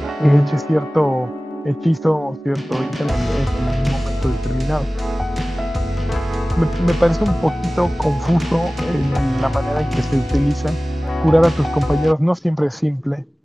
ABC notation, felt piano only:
X:1
M:4/4
L:1/16
Q:"Swing 16ths" 1/4=79
K:F#m
V:1 name="Felt piano"
z16 | e3 e4 z4 f2 e3- | e z4 e2 f3 g4- g z | f3 f4 z4 g2 f3 |]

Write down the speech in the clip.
que eche cierto hechizo o cierto ítem en, en el momento determinado me, parece un poquito confuso la manera en que se utiliza. Curar a tus compañeros no siempre es simple,